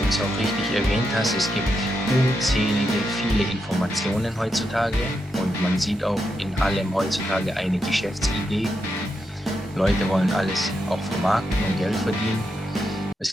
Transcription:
<<
  \new Staff \with { instrumentName = "Distorted electric guitar" } { \clef bass \time 4/4 \key bes \lydian \tempo 4 = 146 <g, d g>4 <bes, f bes>4 <cis gis cis'>4 <bes, f bes>4 | <g, d g>4 <bes, f bes>4 <cis gis cis'>4 <bes, f bes>4 | <g, d g>8 r4 <g, d g>8 r2 | <g, d g>8 r4 <g, d g>8 r2 |
<g, d g>8 r4 <g, d g>8 r2 | <g, d g>8 r4 <g, d g>8 r2 | <g, d g>8 r4 <g, d g>8 r2 | <g, d g>8 r4 <g, d g>8 r2 | }
  \new Staff \with { instrumentName = "Overdriven electric guitar" } { \clef bass \time 4/4 \key bes \lydian <g, d g>4 <bes, f bes>4 <cis gis cis'>4 <bes, f bes>4 | <g, d g>4 <bes, f bes>4 <cis gis cis'>4 <bes, f bes>4 | <g, d g>8 r4 <g, d g>8 r2 | <g, d g>8 r4 <g, d g>8 r2 |
<g, d g>8 r4 <g, d g>8 r2 | <g, d g>8 r4 <g, d g>8 r2 | <g, d g>8 r4 <g, d g>8 r2 | <g, d g>8 r4 <g, d g>8 r2 | }
  \new Staff \with { instrumentName = "Overdriven electric guitar" } { \clef bass \time 4/4 \key bes \lydian <g, d g>4 <bes, f bes>4 <cis gis cis'>4 <bes, f bes>4 | <g, d g>4 <bes, f bes>4 <cis gis cis'>4 <bes, f bes>4 | r1 | r1 |
r1 | r1 | <g, d g>4. <g, d g>4. <g, d g>4 | <g, d g>4. <g, d g>4. <g, d g>4 | }
  \new Staff \with { instrumentName = "Picked electric bass" } { \clef bass \time 4/4 \key bes \lydian g,,4 bes,,4 cis,4 bes,,4 | g,,4 bes,,4 cis,4 bes,,4 | g,,8 g,,8 g,,8 f,8 f,,8 g,,8 g,,8 g,,8 | g,,8 g,,8 g,,8 f,8 f,,8 g,,8 g,,8 g,,8 |
g,,8 g,,8 g,,8 f,8 f,,8 g,,8 g,,8 g,,8 | g,,8 g,,8 g,,8 f,8 f,,8 g,,8 g,,8 g,,8 | g,,8 g,,8 g,,8 f,8 f,,8 g,,8 g,,8 g,,8 | g,,8 g,,8 g,,8 f,8 f,,8 g,,8 g,,8 g,,8 | }
  \new DrumStaff \with { instrumentName = "Drums" } \drummode { \time 4/4 <cymc bd>8 cymc8 <cymc sn>8 cymc8 <cymc bd>8 cymc8 <cymc sn>8 cymc8 | <cymc bd>8 cymc8 <cymc sn>8 cymc8 <cymc bd>8 cymc8 <cymc sn>8 cymc8 | <cymc bd>4 <hho sn>4 hho4 <hho sn>4 | <hho bd>4 <hho sn>4 hho4 <hho sn>4 |
<hho bd>4 <hho sn>4 hho4 <hho sn>4 | <hho bd>4 <hho sn>8. sn16 hho4 <hho sn>4 | <hho bd>4 <hho sn>8. sn16 hho8. sn16 <hho sn>4 | <hho bd>4 <hho sn>8. sn16 hho4 <hho sn>4 | }
>>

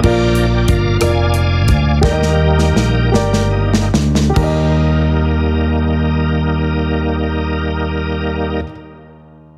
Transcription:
<<
  \new Staff \with { instrumentName = "Grand piano" } { \time 6/8 \key ees \major \tempo 4. = 46 <f' bes' d''>4 r8 <f' bes' d''>4 r8 | <g' bes' d'' ees''>4 r8 <g' bes' d''>4 r8 | <g' bes' ees''>2.~ | <g' bes' ees''>2. | }
  \new Staff \with { instrumentName = "Grand piano" } { \clef bass \time 6/8 \key ees \major bes,4. r4. | ees4. r4. | ees,2.~ | ees,2. | }
  \new Staff \with { instrumentName = "Tonewheel organ" } { \time 6/8 \key ees \major << { g''8. g''16 f''8 aes''4. | g''2 r4 | <g bes ees' bes'>2.~ | <g bes ees' bes'>2. | } \\ { <bes' d''>4. <d'' f''>4. | bes'2 r4 | r2. | r2. | } >> }
  \new Staff \with { instrumentName = "Tonewheel organ" } { \time 6/8 \key ees \major <f bes d'>8 r2 r8 | <g bes ees'>4. r8 <g bes ees'>8 r8 | r2. | r2. | }
  \new Staff \with { instrumentName = "Fingered electric bass" } { \clef bass \time 6/8 \key ees \major bes,,4 g,,8 f,,4 d,8 | ees,4 bes,,8 g,,4 d,8 | ees,2.~ | ees,2. | }
  \new DrumStaff \with { instrumentName = "Drums" } \drummode { \time 6/8 <cymc bd>8 hh8 <hh bd>8 <hh ss>8 hh8 <hh bd>8 | <bd sn>16 sn8 sn16 sn8 sn16 sn8 sn16 sn16 sn16 | <cymc bd>4. r4. | r4. r4. | }
>>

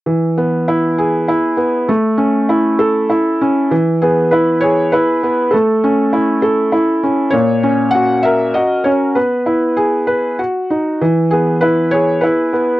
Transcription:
\new Staff \with { instrumentName = "Felt piano" } { \time 3/4 \key e \major \tempo 4 = 99 << { r2. | r2. | r8 gis'8 b'8 cis''8 b'4 | a'2 r4 |
cis''4 fis''8 e''8 dis''8 cis''8 | b'4 r2 | r8 gis'8 b'8 cis''8 b'4 | } \\ { e8 b8 e'8 gis'8 e'8 b8 | a8 cis'8 e'8 a'8 e'8 cis'8 | e8 b8 e'8 gis'8 e'8 b8 | a8 cis'8 e'8 a'8 e'8 cis'8 |
ais,8 cis'8 fis'8 ais'8 fis'8 cis'8 | b8 e'8 gis'8 b'8 fis'8 dis'8 | e8 b8 e'8 gis'8 e'8 b8 | } >> }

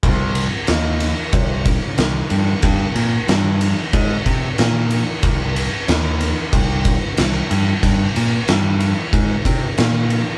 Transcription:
<<
  \new Staff \with { instrumentName = "Picked electric bass" } { \clef bass \time 4/4 \key c \minor \tempo 4 = 92 c,4 ees,4 c,4 c,8 g,8 | g,8 bes,8 g,4 aes,8 c8 bes,4 | c,4 ees,4 c,4 c,8 g,8 | g,8 bes,8 g,4 aes,8 c8 bes,4 | }
  \new DrumStaff \with { instrumentName = "Drums" } \drummode { \time 4/4 <bd cymr>8 cymr8 <cymr sn>8 <cymr sn>8 <bd cymr>8 <bd cymr>8 <cymr sn>8 cymr8 | <bd cymr>8 cymr8 <cymr sn>8 cymr8 <bd cymr>8 <bd cymr>8 <cymr sn>8 cymr8 | <bd cymr>8 cymr8 <cymr sn>8 <cymr sn>8 <bd cymr>8 <bd cymr>8 <cymr sn>8 cymr8 | <bd cymr>8 cymr8 <cymr sn>8 cymr8 <bd cymr>8 <bd cymr>8 <cymr sn>8 cymr8 | }
>>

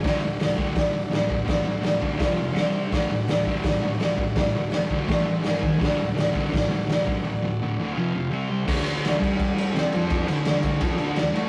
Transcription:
<<
  \new Staff \with { instrumentName = "Transistor combo organ" } { \time 4/4 \key d \mixolydian \tempo 4 = 167 <a' d'' fis''>1~ | <a' d'' fis''>2 <f' c'' f''>4 <g' c'' g''>4 | <a' d'' fis''>1~ | <a' d'' fis''>2 <a' e'' a''>4 <gis' dis'' gis''>4 |
<a' d'' fis''>1~ | <a' d'' fis''>2 <f' c'' f''>4 <g' c'' g''>4 | <a' d'' fis''>1~ | <a' d'' fis''>1 | }
  \new Staff \with { instrumentName = "Distorted electric guitar" } { \clef bass \time 4/4 \key d \mixolydian <d, a, d>8 <d, a,>8 <d, a,>8 <d, a, d>8 <d, a,>8 <d, a,>8 <d, a,>8 <d, a,>8 | <d, a,>8 <d, a,>8 <d, a,>8 <d, a, d>8 <f, c f>8 <f, c>8 <c g c'>8 <c g>8 | <d, a, d>8 <d, a,>8 <d, a,>8 <d, a, d>8 <d, a,>8 <d, a,>8 <d, a,>8 <d, a,>8 | <d, a,>8 <d, a,>8 <d, a,>8 <d, a, d>8 <a, e a>8 <a, e>8 <gis, dis gis>8 <gis, dis>8 |
<d, a, d>8 <d, a,>8 <d, a,>8 <d, a, d>8 <d, a,>8 <d, a,>8 <d, a,>8 <d, a,>8 | <d, a,>8 <d, a,>8 <d, a,>8 <d, a, d>8 <f, c f>8 <f, c>8 <c g c'>8 <c g>8 | <d, d>4. <g, g>4. <c c'>8 <f, f>8~ | <f, f>8 <d, d>4. <f, f>8 <d, d>8 d,8 <a, a>8 | }
  \new DrumStaff \with { instrumentName = "Drums" } \drummode { \time 4/4 <hho bd sn>4 <hho sn>8 bd8 <hho bd sn>4 <hho sn>8 bd8 | <hho bd sn>4 <hho sn>8 bd8 <hho bd sn>4 <hho sn>4 | <hho bd sn>4 <hho sn>8 bd8 <hho bd sn>4 <hho sn>8 bd8 | <hho bd sn>4 <hho sn>8 bd8 <hho bd sn>4 <hho sn>8 bd8 |
<hho bd sn>4 <hho sn>8 bd8 <hho bd sn>4 <hho sn>8 bd8 | r4 r4 r4 r4 | <cymc bd>8 cymr8 <cymr sn>8 <bd cymr>8 <bd cymr>8 cymr8 <cymr sn>8 cymr8 | <bd cymr>8 cymr8 <cymr sn>8 <bd cymr>8 <bd cymr>8 cymr8 <cymr sn>8 cymr8 | }
>>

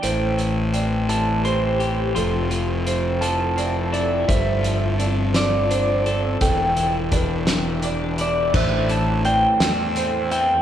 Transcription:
<<
  \new Staff \with { instrumentName = "Electric slide guitar" } { \time 6/8 \key a \minor \tempo 4. = 56 g''4. a''8 c'''4 | c'''4 r8 a''4 d''8 | e''4. d''4. | g''2 r8 d''8 |
e''8 a''8 g''4. g''8 | }
  \new Staff \with { instrumentName = "Felt piano" } { \time 6/8 \key a \minor c''4 d''4 c''4 | a'4 c''4 d''4 | c''4 d''4 c''4 | a'4 b'4 d''4 |
c''4 d''4 c''4 | }
  \new Staff \with { instrumentName = "Ambient pad" } { \time 6/8 \key a \minor << { <a c''>2. | <f a'>2.~ | <f a'>2. | <e g'>2. |
<g a'>2. | } \\ { g'2. | e'2. | c'2. | d'2. |
c'2. | } >> }
  \new Staff \with { instrumentName = "Clean electric guitar" } { \clef bass \time 6/8 \key a \minor a,8 e8 c'8 e8 c'8 g'8 | f8 f8 c'8 f8 c'8 e'8 | g,8 f8 d'8 f8 d'8 a'8 | e,8 e8 d'8 e8 d'8 e'8 |
a,8 e8 c'8 e8 c'8 e'8 | }
  \new Staff \with { instrumentName = "Fingered electric bass" } { \clef bass \time 6/8 \key a \minor a,,2. | f,,2. | g,,2. | e,,2. |
a,,4. e,4. | }
  \new DrumStaff \with { instrumentName = "Drums" } \drummode { \time 6/8 hh8 hh8 hh8 hh8 hh8 hh8 | hh8 hh8 hh8 hh8 hh8 hh8 | <hh bd>8 hh8 hh8 <hh sn>8 hh8 hh8 | <hh bd>8 hh8 <hh bd>8 <hh sn>8 hh8 hh8 |
<cymc bd>8 hh8 hh8 <hh sn>8 hh8 hh8 | }
>>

